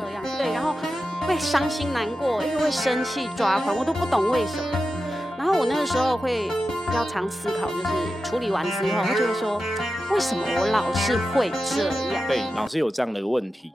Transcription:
Already playing: tanpura F2 C3 F3
0.02 sitar F4, tabla te
0.13 tabla te
0.23 sitar C4, tabla ke
0.33 tabla te
0.40 tanpura F3, sitar D#4, tabla na
0.63 sitar F4, tabla ke
0.82 sitar F4, tabla te
0.93 tabla te
0.99 tanpura F3, sitar F4, tabla ke
1.13 tabla te
1.21 sitar D#4, tabla na, tabla ge
1.41 sitar D4, tabla ge
1.53 tanpura F2
1.61 sitar D#4, tabla na, tabla ge
1.81 sitar F4, tabla ge
2.00 sitar F4, tabla na
2.10 tanpura C3
2.19 sitar F4, tabla na
2.38 sitar D#4, tabla te
2.49 tabla te
2.58 sitar C4, tabla ke
2.66 tanpura F3, tabla te
2.77 sitar A3, tabla na
2.97 sitar F4, tabla na
3.16 sitar F4, tabla na
3.23 tanpura F3
3.36 sitar C4, tabla ke
3.56 sitar D#4, tabla na
3.75 tanpura F2, tabla ke
3.95 sitar F4, tabla na, tabla ge
4.15 sitar F4, tabla te
4.33 tanpura C3, sitar D#4, tabla na, tabla ge
4.53 sitar D4, tabla te
4.72 sitar D#4, tabla na, tabla ge
4.92 tanpura F3, sitar F4, tabla ge
5.04 sitar D4
5.12 sitar F4, tabla na
5.32 tabla na
5.48 tanpura F3
5.52 sitar A4, tabla na
5.71 sitar F4, tabla ke
5.90 sitar D#4, tabla na, tabla ge
6.04 tanpura F2
6.31 sitar F4
6.49 sitar A4, tabla na
6.59 tanpura C3
6.69 sitar F4, tabla ke
6.88 sitar D#4, tabla na, tabla ge
7.14 tanpura F3
7.46 sitar A4, tabla na
7.66 sitar F4, tabla ke
7.71 tanpura F3
7.85 tanpura C3, sitar D#4 F4, tabla na, tabla ge
8.05 tabla ge
8.24 sitar F4, tabla na
8.42 tanpura F3, tabla na
8.46 sitar F4
8.63 sitar G3, tabla te
8.73 tabla te
8.83 sitar F3, tabla ke
8.93 tanpura F3, tabla te
9.03 sitar A3, tabla na
9.21 sitar F4, tabla na
9.41 sitar F4, tabla na
9.53 tanpura F2
9.59 sitar A3, tabla ke
9.79 sitar A#3, tabla na
9.98 sitar F4, tabla ke
10.08 tanpura C3
10.17 sitar C4, tabla na
10.37 sitar F4, tabla te
10.45 sitar A#3
10.56 sitar C4, tabla na, tabla ge
10.64 tanpura F3
10.75 sitar F4, tabla te
10.94 sitar A3, tabla na, tabla ge
11.13 sitar F4, tabla ge
11.18 tanpura F3
11.33 sitar F4, tabla na
11.53 sitar C4, tabla na
11.70 tanpura F2, sitar D4, tabla te
11.82 tabla te
11.90 sitar C4, tabla ke
12.01 tabla te
12.10 sitar A#3, tabla na
12.30 tanpura C3, sitar C4, tabla na
12.48 sitar F4, tabla te
12.58 tabla te

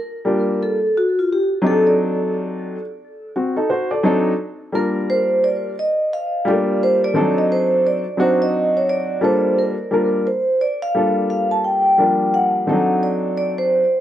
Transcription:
Already playing: vibraphone A#4
0.25 upright piano G3 A#3 D4 F4 G4
0.63 vibraphone A4
0.97 vibraphone F#4
1.19 vibraphone F4
1.33 vibraphone G4
1.62 upright piano F#3 C4 D4 D#4 G4
1.67 vibraphone A4, upright piano A4
1.87 vibraphone D5
3.36 upright piano C4 F#4
3.56 upright piano D#4 A4
3.70 upright piano F#4 C5
3.91 upright piano A4 D5
4.03 upright piano F#3 C4 D4 D#4 A4
4.72 upright piano G3 A#3 D4 F4 A#4, vibraphone A#4
5.10 vibraphone C5
5.44 vibraphone D5
5.79 vibraphone D#5
6.13 vibraphone F5
6.45 upright piano G3 A3 D4 F4 G4, vibraphone D5
6.52 upright piano A#3
6.83 vibraphone C5
7.04 vibraphone D5
7.14 upright piano D#3 C4 D4 D#4 A4
7.21 upright piano F#3
7.38 vibraphone D#5
7.52 vibraphone C5
7.87 vibraphone D5
8.17 upright piano F#3 C4 D4 D#4 F#4, vibraphone C5
8.42 vibraphone D#5
8.77 vibraphone C#5
8.89 vibraphone D5
9.21 upright piano G3 A#3 D4 F4 A4, vibraphone C5
9.59 vibraphone A#4
9.91 upright piano G3 A#3 D4 F4 A#4
10.27 vibraphone C5
10.61 vibraphone D5
10.82 vibraphone F5
10.95 upright piano G3 A#3 D4 F4 A4
11.30 vibraphone F5
11.51 vibraphone A5
11.64 vibraphone G5
11.98 upright piano F3 G3 A#3 D4 A#4
12.34 vibraphone F#5
12.67 upright piano D#3 C4 D4 D#4 A4
12.73 upright piano F#3
13.03 vibraphone D5
13.37 vibraphone D5
13.58 vibraphone C5

